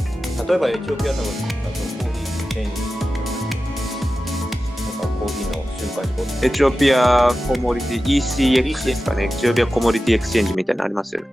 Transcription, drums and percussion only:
0.13 closed hi-hat soft
0.24 finger snap medium
0.24 open hi-hat loud
0.24 cabasa medium
0.38 closed hi-hat medium
0.38 cabasa soft
0.49 cross-stick medium
0.63 cross-stick medium
0.74 cross-stick medium
0.88 cross-stick medium
0.99 kick loud
0.99 closed hi-hat medium
0.99 ride medium
0.99 crash loud
0.99 cabasa soft
1.25 open hi-hat loud
1.25 ride medium
1.25 cabasa medium
1.39 closed hi-hat soft
1.39 cabasa soft
1.50 finger snap loud
1.50 kick loud
1.50 closed hi-hat medium
1.50 cabasa soft
1.64 closed hi-hat soft
1.75 open hi-hat loud
1.75 ride medium
1.75 cabasa medium
1.89 closed hi-hat medium
1.89 cabasa soft
2.00 kick loud
2.00 closed hi-hat medium
2.00 ride medium
2.00 cabasa soft
2.14 open hi-hat medium
2.25 open hi-hat loud
2.25 ride medium
2.25 cabasa medium
2.39 finger snap soft
2.39 closed hi-hat medium
2.39 cabasa soft
2.51 finger snap loud
2.51 kick loud
2.51 closed hi-hat medium
2.51 ride medium
2.51 cabasa soft
2.65 closed hi-hat soft
2.76 open hi-hat loud
2.76 ride medium
2.76 cabasa medium
2.90 cabasa soft
3.01 kick loud
3.01 closed hi-hat medium
3.01 ride medium
3.01 cabasa soft
3.15 finger snap soft
3.15 closed hi-hat soft
3.26 open hi-hat loud
3.26 ride medium
3.26 cabasa medium
3.40 closed hi-hat soft
3.40 cabasa soft
3.51 finger snap loud
3.51 kick loud
3.51 closed hi-hat medium
3.51 cabasa soft
3.65 closed hi-hat soft
3.77 open hi-hat loud
3.77 ride medium
3.77 cabasa medium
3.91 closed hi-hat medium
3.91 cabasa soft
4.02 kick loud
4.02 open hi-hat medium
4.02 ride medium
4.02 cabasa soft
4.16 closed hi-hat soft
4.27 open hi-hat loud
4.27 ride medium
4.27 cabasa medium
4.41 closed hi-hat medium
4.41 cabasa soft
4.52 finger snap loud
4.52 kick loud
4.52 closed hi-hat medium
4.52 ride medium
4.52 cabasa soft
4.66 closed hi-hat soft
4.77 open hi-hat loud
4.77 ride medium
4.77 cabasa medium
4.92 cabasa soft
5.03 kick loud
5.03 closed hi-hat medium
5.03 ride medium
5.03 cabasa soft
5.28 open hi-hat loud
5.28 ride medium
5.28 cabasa medium
5.42 closed hi-hat soft
5.42 cabasa soft
5.53 finger snap loud
5.53 kick loud
5.53 closed hi-hat medium
5.53 cabasa soft
5.68 closed hi-hat soft
5.79 open hi-hat loud
5.79 ride medium
5.79 cabasa medium
5.93 closed hi-hat medium
5.93 cabasa soft
6.04 kick loud
6.04 closed hi-hat medium
6.04 ride medium
6.04 cabasa soft
6.18 open hi-hat medium
6.29 open hi-hat loud
6.29 ride medium
6.29 cabasa medium
6.43 finger snap soft
6.43 closed hi-hat medium
6.43 cabasa soft
6.54 finger snap loud
6.54 kick loud
6.54 closed hi-hat medium
6.54 ride medium
6.54 cabasa soft
6.68 closed hi-hat soft
6.79 open hi-hat loud
6.79 ride medium
6.79 cabasa medium
6.94 cabasa soft
7.04 kick loud
7.04 closed hi-hat medium
7.04 ride medium
7.04 cabasa soft
7.18 finger snap soft
7.18 closed hi-hat soft
7.30 open hi-hat loud
7.30 ride medium
7.30 cabasa medium
7.44 closed hi-hat soft
7.44 cabasa soft
7.55 finger snap loud
7.55 kick loud
7.55 closed hi-hat medium
7.55 ride medium
7.69 closed hi-hat soft
7.80 open hi-hat loud
7.80 ride medium
7.80 cabasa medium
7.94 kick medium
7.94 closed hi-hat medium
7.94 cabasa soft
8.05 kick loud
8.05 open hi-hat medium
8.05 ride medium
8.05 cabasa soft
8.19 closed hi-hat soft
8.30 open hi-hat loud
8.30 ride medium
8.30 cabasa medium
8.44 closed hi-hat medium
8.44 cabasa soft
8.55 finger snap loud
8.55 kick loud
8.55 closed hi-hat medium
8.55 ride medium
8.55 cabasa soft
8.70 closed hi-hat soft
8.81 open hi-hat loud
8.81 ride medium
8.81 cabasa medium
8.95 cabasa soft
9.06 kick loud
9.06 closed hi-hat medium
9.06 ride medium
9.06 cabasa soft
9.31 open hi-hat loud
9.31 ride medium
9.31 cabasa medium
9.45 closed hi-hat soft
9.45 cabasa soft
9.56 finger snap loud
9.56 kick loud
9.56 closed hi-hat medium
9.56 ride medium
9.56 cabasa soft
9.70 closed hi-hat soft
9.82 open hi-hat loud
9.82 ride medium
9.82 cabasa medium
9.96 closed hi-hat soft
9.96 cabasa soft
10.07 kick loud
10.07 closed hi-hat medium
10.07 ride medium
10.07 cabasa soft
10.21 open hi-hat medium
10.32 open hi-hat loud
10.32 ride medium
10.32 cabasa medium
10.46 finger snap soft
10.46 closed hi-hat medium
10.46 cabasa soft

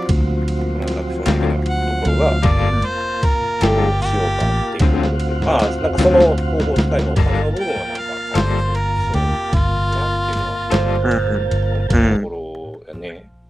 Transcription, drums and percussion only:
0.09 kick loud
0.09 ride medium
0.48 ride medium
0.88 snare soft
0.88 ride medium
1.26 snare loud
1.26 ride medium
1.66 ride medium
2.05 ride medium
2.43 kick loud
2.43 ride medium
2.82 ride medium
3.23 kick medium
3.23 ride medium
3.61 snare loud
3.61 ride medium
4.02 ride medium
4.40 ride medium
4.79 kick loud
4.79 snare medium
4.79 ride medium
5.03 snare medium
5.20 ride medium
5.42 snare medium
5.59 snare medium
5.59 ride medium
5.98 snare loud
5.98 ride loud
6.20 snare medium
6.38 ride medium
6.60 snare medium
6.76 snare loud
6.76 ride medium
6.99 snare medium
7.16 kick loud
7.16 ride medium
7.57 ride medium
7.95 ride medium
8.35 snare loud
8.35 ride medium
8.75 ride medium
9.14 ride medium
9.53 kick loud
9.53 ride medium
9.92 ride medium
10.33 snare soft
10.33 ride medium
10.71 snare loud
10.71 ride medium
11.11 ride medium
11.51 ride medium
11.90 kick loud
11.90 ride medium

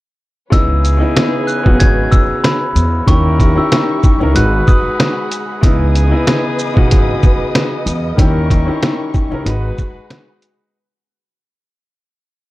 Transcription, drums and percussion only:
0.52 kick loud
0.52 closed hi-hat loud
0.85 closed hi-hat medium
0.85 shaker medium
1.16 snare loud
1.16 snare medium
1.16 closed hi-hat medium
1.48 shaker medium
1.66 kick medium
1.80 kick medium
1.80 closed hi-hat medium
2.12 kick loud
2.12 shaker medium
2.44 snare loud
2.44 snare medium
2.44 closed hi-hat medium
2.76 closed hi-hat medium
2.76 shaker medium
3.08 kick loud
3.08 closed hi-hat loud
3.40 kick medium
3.40 closed hi-hat medium
3.40 shaker medium
3.72 snare loud
3.72 snare medium
3.72 closed hi-hat medium
4.03 kick loud
4.03 shaker medium
4.36 closed hi-hat medium
4.67 kick loud
4.67 shaker medium
5.00 snare loud
5.00 snare medium
5.00 closed hi-hat medium
5.32 closed hi-hat medium
5.32 shaker medium
5.63 kick loud
5.63 closed hi-hat loud
5.95 closed hi-hat medium
5.95 shaker medium
6.27 snare loud
6.27 snare medium
6.27 closed hi-hat medium
6.59 shaker medium
6.77 kick medium
6.91 kick loud
6.91 closed hi-hat medium
7.23 kick loud
7.23 shaker medium
7.55 snare loud
7.55 snare medium
7.55 closed hi-hat medium
7.87 closed hi-hat medium
7.87 shaker medium
8.18 kick loud
8.18 closed hi-hat loud
8.50 kick medium
8.50 closed hi-hat medium
8.50 shaker medium
8.83 snare loud
8.83 snare medium
8.83 closed hi-hat medium
9.14 kick loud
9.14 shaker medium
9.46 closed hi-hat medium
9.78 kick loud
9.78 shaker medium
10.10 snare loud
10.10 snare medium
10.10 closed hi-hat medium
10.42 closed hi-hat medium
10.42 shaker medium

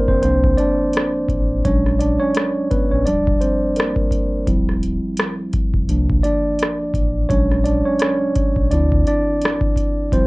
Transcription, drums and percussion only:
0.09 kick medium
0.23 closed hi-hat medium
0.44 kick medium
0.59 closed hi-hat medium
0.94 cross-stick medium
0.94 closed hi-hat medium
1.29 kick medium
1.29 closed hi-hat soft
1.65 kick medium
1.65 closed hi-hat medium
1.86 cross-stick soft
2.01 closed hi-hat medium
2.35 cross-stick loud
2.35 closed hi-hat medium
2.71 kick medium
2.71 closed hi-hat medium
3.07 closed hi-hat medium
3.27 kick medium
3.42 closed hi-hat medium
3.76 cross-stick loud
3.76 closed hi-hat medium
3.96 kick medium
4.11 kick medium
4.11 closed hi-hat medium
4.47 kick loud
4.47 closed hi-hat medium
4.69 cross-stick soft
4.83 closed hi-hat medium
5.17 cross-stick loud
5.17 closed hi-hat medium
5.53 kick medium
5.53 closed hi-hat medium
5.74 kick medium
5.89 closed hi-hat medium
6.10 kick medium
6.24 closed hi-hat medium
6.59 cross-stick medium
6.59 closed hi-hat medium
6.94 kick medium
6.94 closed hi-hat medium
7.30 kick loud
7.30 closed hi-hat medium
7.52 cross-stick soft
7.66 closed hi-hat medium
7.99 cross-stick loud
7.99 closed hi-hat medium
8.35 kick medium
8.35 closed hi-hat medium
8.56 kick medium
8.71 closed hi-hat medium
8.92 kick medium
9.07 closed hi-hat medium
9.41 cross-stick medium
9.41 closed hi-hat medium
9.61 kick medium
9.76 kick medium
9.76 closed hi-hat medium
10.12 kick loud
10.12 closed hi-hat medium

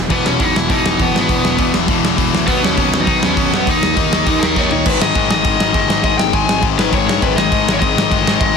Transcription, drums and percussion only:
0.10 kick loud
0.10 crash medium
0.26 snare loud
0.40 kick loud
0.40 open hi-hat medium
0.56 snare loud
0.70 kick loud
0.70 open hi-hat medium
0.86 snare loud
1.00 kick loud
1.00 open hi-hat medium
1.16 snare loud
1.29 kick loud
1.29 open hi-hat medium
1.45 snare loud
1.59 kick loud
1.59 open hi-hat medium
1.74 snare loud
1.88 kick loud
1.88 open hi-hat medium
2.05 snare loud
2.18 kick loud
2.18 open hi-hat medium
2.35 snare loud
2.48 kick loud
2.48 open hi-hat medium
2.64 snare loud
2.78 kick loud
2.78 open hi-hat medium
2.94 snare loud
3.07 kick loud
3.07 open hi-hat medium
3.23 snare loud
3.37 kick loud
3.37 open hi-hat medium
3.54 snare loud
3.67 kick loud
3.67 open hi-hat medium
3.83 snare loud
3.97 kick loud
3.97 open hi-hat medium
4.13 snare loud
4.26 kick loud
4.26 open hi-hat medium
4.43 snare loud
4.56 kick loud
4.56 snare medium
4.71 floor tom medium
4.86 kick loud
4.86 crash loud
4.86 crash medium
5.02 snare loud
5.15 kick loud
5.15 crash medium
5.31 snare loud
5.44 kick loud
5.44 crash medium
5.60 snare loud
5.74 kick loud
5.74 crash medium
5.90 snare loud
6.04 kick loud
6.04 crash medium
6.19 snare loud
6.33 kick loud
6.33 crash medium
6.49 snare loud
6.62 kick loud
6.62 crash medium
6.79 snare loud
6.93 kick loud
6.93 crash medium
7.09 snare loud
7.22 kick loud
7.22 crash medium
7.38 snare loud
7.52 kick loud
7.52 crash medium
7.69 snare loud
7.82 kick loud
7.82 crash medium
7.98 snare loud
8.11 kick loud
8.11 crash medium
8.27 snare loud
8.41 kick loud
8.41 crash medium

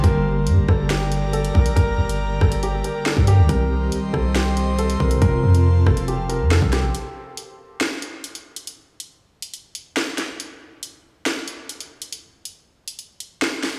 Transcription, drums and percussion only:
0.04 kick loud
0.04 closed hi-hat medium
0.47 closed hi-hat medium
0.69 kick loud
0.69 cross-stick loud
0.90 snare loud
0.90 closed hi-hat medium
1.12 closed hi-hat medium
1.33 closed hi-hat medium
1.45 closed hi-hat medium
1.55 kick loud
1.66 closed hi-hat medium
1.77 kick loud
1.77 closed hi-hat medium
2.09 closed hi-hat medium
2.41 kick loud
2.41 cross-stick loud
2.52 closed hi-hat loud
2.63 closed hi-hat medium
2.84 closed hi-hat medium
3.06 snare loud
3.17 kick loud
3.27 closed hi-hat medium
3.49 kick loud
3.49 closed hi-hat medium
3.92 closed hi-hat medium
4.14 kick loud
4.14 cross-stick loud
4.35 snare loud
4.35 closed hi-hat medium
4.57 closed hi-hat medium
4.79 closed hi-hat medium
4.90 closed hi-hat medium
5.00 kick loud
5.11 closed hi-hat medium
5.22 kick loud
5.22 closed hi-hat medium
5.55 closed hi-hat medium
5.87 kick loud
5.87 cross-stick loud
5.97 closed hi-hat medium
6.08 closed hi-hat medium
6.30 closed hi-hat medium
6.51 snare loud
6.62 kick loud
6.73 cross-stick loud
6.73 snare medium
6.73 closed hi-hat medium
6.95 closed hi-hat medium
7.37 closed hi-hat medium
7.81 snare loud
7.81 closed hi-hat medium
8.02 closed hi-hat medium
8.24 closed hi-hat medium
8.35 closed hi-hat medium
8.56 closed hi-hat medium
8.67 closed hi-hat medium
9.00 closed hi-hat medium
9.42 closed hi-hat medium
9.54 closed hi-hat medium
9.75 closed hi-hat medium
9.97 snare loud
10.18 snare medium
10.18 closed hi-hat medium
10.40 closed hi-hat medium
10.83 closed hi-hat medium
11.26 snare loud
11.26 closed hi-hat medium
11.48 closed hi-hat medium
11.69 closed hi-hat medium
11.80 closed hi-hat medium
12.02 closed hi-hat medium
12.13 closed hi-hat medium
12.45 closed hi-hat medium
12.88 closed hi-hat medium
12.99 closed hi-hat medium
13.20 closed hi-hat medium
13.42 snare loud
13.63 snare medium
13.63 open hi-hat medium

